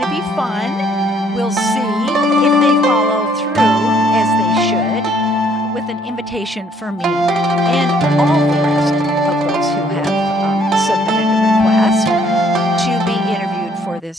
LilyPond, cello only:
\new Staff \with { instrumentName = "Cello" } { \clef bass \time 2/4 \tempo 4 = 60 g4. a8 | d'4 r8 a8~ | a4 a8. r16 | r4 f4 |
d4 d4 | g4 a4 | f4 g8. r16 | }